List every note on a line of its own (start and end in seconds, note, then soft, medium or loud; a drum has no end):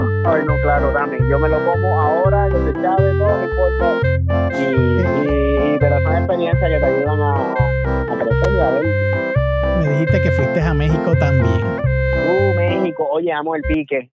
0.00 0.29 G2 medium
0.00 0.28 A4 medium
0.24 0.42 E3 medium
0.24 0.43 G3 soft
0.24 0.43 C4 soft
0.24 0.43 E4 medium
0.24 0.48 A#4 medium
0.24 darbuka tek medium
0.48 0.92 C2 medium
0.48 0.79 C5 medium
0.48 darbuka dum medium
0.74 0.92 E3 medium
0.74 0.92 G3 medium
0.74 0.93 C4 soft
0.74 0.93 E4 medium
0.74 1.02 A#4 medium
0.74 darbuka tek medium
0.97 1.15 E3 soft
0.97 1.15 G3 soft
0.97 1.15 C4 soft
0.97 1.15 E4 soft
0.97 1.23 A4 medium
0.97 darbuka tek medium
1.09 darbuka tek soft
1.19 1.53 C2 medium
1.19 1.75 A#4 loud
1.19 darbuka dum medium
1.35 darbuka tek soft
1.49 1.67 E3 medium
1.49 1.67 G3 medium
1.49 1.67 C4 medium
1.49 1.68 E4 medium
1.73 2.06 G2 medium
1.73 2.27 A4 medium
1.73 darbuka tek soft
2.02 2.20 E3 medium
2.02 2.20 G3 soft
2.02 2.20 C4 soft
2.02 2.21 E4 medium
2.02 darbuka tek medium
2.25 2.70 C2 loud
2.25 2.74 G4 medium
2.25 darbuka dum medium
2.39 darbuka tek soft
2.51 2.69 E3 medium
2.51 2.69 G3 medium
2.51 2.70 C4 medium
2.51 2.70 E4 medium
2.51 darbuka tek medium
2.63 darbuka tek soft
2.74 2.92 E3 soft
2.74 2.93 G3 soft
2.74 2.93 C4 soft
2.74 2.96 E4 medium
2.74 2.93 E4 soft
2.74 darbuka tek medium
2.97 3.30 F2 medium
2.97 3.28 G4 loud
2.97 darbuka dum medium
3.26 3.44 F3 medium
3.26 3.44 A3 medium
3.26 3.45 C4 medium
3.26 3.45 F4 medium
3.26 3.82 A4 medium
3.26 darbuka tek medium
3.51 3.83 C2 loud
3.51 darbuka tek soft
3.79 3.97 F3 medium
3.79 3.98 A3 medium
3.79 3.98 C4 soft
3.79 3.98 F4 medium
3.79 4.03 A#4 loud
3.79 darbuka tek medium
4.02 4.47 F2 loud
4.02 4.16 C5 medium
4.02 darbuka dum medium
4.17 darbuka tek soft
4.29 4.47 F3 medium
4.29 4.47 A3 medium
4.29 4.48 C4 soft
4.29 4.48 F4 medium
4.29 4.49 D5 medium
4.29 darbuka tek medium
4.49 4.69 F3 medium
4.49 4.69 A3 soft
4.49 4.69 C4 soft
4.49 4.70 F4 medium
4.49 4.75 C5 loud
4.54 darbuka tek medium
4.74 5.08 F2 medium
4.74 5.05 A#4 loud
4.74 darbuka dum medium
4.91 darbuka tek soft
5.02 5.21 F3 medium
5.02 5.22 A3 soft
5.02 5.22 C4 medium
5.02 5.22 F4 medium
5.02 5.27 C5 medium
5.02 darbuka tek medium
5.26 5.60 C2 loud
5.26 5.80 D5 loud
5.26 darbuka tek medium
5.43 darbuka tek soft
5.56 5.74 F3 soft
5.56 5.75 A3 soft
5.56 5.75 C4 medium
5.56 5.75 F4 medium
5.56 darbuka tek medium
5.70 darbuka tek soft
5.81 6.25 F2 loud
5.81 6.27 C5 medium
5.81 darbuka dum medium
5.95 darbuka tek soft
6.07 6.24 F3 medium
6.07 6.25 A3 medium
6.07 6.25 C4 medium
6.07 6.25 F4 medium
6.07 darbuka tek medium
6.19 darbuka tek soft
6.29 6.47 F3 soft
6.29 6.47 A3 soft
6.29 6.47 C4 soft
6.29 6.48 F4 medium
6.29 darbuka tek medium
6.43 6.54 D5 medium
6.43 darbuka tek soft
6.52 6.85 C2 loud
6.52 7.05 C5 loud
6.52 darbuka dum medium
6.69 darbuka tek soft
6.81 6.99 E3 medium
6.81 6.99 G3 medium
6.81 7.00 C4 medium
6.81 7.00 E4 medium
6.81 darbuka tek medium
7.05 7.37 G2 loud
7.05 7.33 A4 medium
7.05 darbuka tek soft
7.32 7.52 E3 medium
7.32 7.53 G3 soft
7.32 7.53 E4 medium
7.32 7.55 A#4 medium
7.36 7.53 C4 medium
7.36 darbuka tek medium
7.55 8.02 C2 medium
7.55 7.87 C5 medium
7.55 darbuka dum medium
7.84 8.02 E3 medium
7.84 8.02 G3 medium
7.84 8.02 C4 medium
7.84 8.02 E4 medium
7.84 8.09 A#4 medium
7.84 darbuka tek medium
8.07 8.24 E3 soft
8.07 8.25 G3 soft
8.07 8.25 C4 soft
8.07 8.25 E4 medium
8.07 8.29 A4 medium
8.07 darbuka tek medium
8.19 darbuka tek soft
8.30 8.63 C2 loud
8.30 8.84 A#4 loud
8.30 darbuka dum medium
8.46 darbuka tek soft
8.58 8.77 E3 medium
8.58 8.77 G3 medium
8.58 8.77 C4 soft
8.58 8.78 E4 medium
8.58 darbuka tek medium
8.82 9.16 G2 medium
8.82 9.37 C5 loud
8.82 darbuka tek soft
9.13 9.30 E3 soft
9.13 9.31 G3 soft
9.13 9.30 C4 medium
9.13 9.31 E4 medium
9.13 darbuka tek medium
9.35 9.80 C2 medium
9.35 9.84 D5 loud
9.35 darbuka dum medium
9.50 darbuka tek soft
9.62 9.79 E3 medium
9.62 9.79 G3 medium
9.62 9.79 C4 medium
9.62 9.80 E4 medium
9.62 darbuka tek medium
9.76 darbuka tek soft
9.84 10.02 E3 soft
9.84 10.02 G3 soft
9.84 10.02 C4 soft
9.84 10.03 E4 soft
9.84 10.06 C5 medium
9.84 darbuka tek medium
9.99 darbuka tek soft
10.07 10.40 F2 medium
10.07 10.56 C5 loud
10.07 darbuka dum medium
10.24 darbuka tek soft
10.38 10.55 F3 medium
10.38 10.55 A3 medium
10.38 10.55 C4 medium
10.38 10.56 F4 medium
10.38 darbuka tek medium
10.60 10.93 C2 loud
10.60 10.92 A4 medium
10.60 darbuka tek medium
10.89 11.07 F3 soft
10.89 11.07 A3 medium
10.89 11.07 C4 soft
10.89 11.08 F4 medium
10.89 11.15 A#4 medium
10.89 darbuka tek medium
11.13 11.57 F2 medium
11.13 11.43 C5 medium
11.13 darbuka dum medium
11.39 11.56 F3 soft
11.39 11.57 A3 medium
11.39 11.57 C4 medium
11.39 11.57 F4 medium
11.39 11.80 A#4 medium
11.39 darbuka tek medium
11.62 11.79 F3 soft
11.62 11.79 A3 soft
11.62 11.80 C4 soft
11.62 11.80 F4 medium
11.62 darbuka tek medium
11.79 11.88 D5 medium
11.84 12.17 C2 medium
11.84 13.18 C5 loud
11.84 darbuka dum medium
11.99 darbuka tek soft
12.13 12.31 E3 medium
12.13 12.32 G3 medium
12.13 12.32 C4 soft
12.13 12.33 E4 medium
12.13 darbuka tek medium
12.37 12.70 G2 medium
12.37 darbuka tek soft
12.53 darbuka tek soft
12.67 12.85 E3 medium
12.67 12.85 G3 medium
12.67 12.85 C4 medium
12.67 12.85 E4 medium
12.67 darbuka tek medium
12.80 darbuka tek soft
13.63 13.74 C2 loud
13.63 13.74 C5 loud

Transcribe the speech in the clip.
ay, no, claro, dame, yo me lo como ahora, que se chave todo, no importa. Y, y, pero son experiencias que te ayudan a, a crecer y a ver. Me dijiste que fuiste a México también. Uh, México, oye, amo el pique.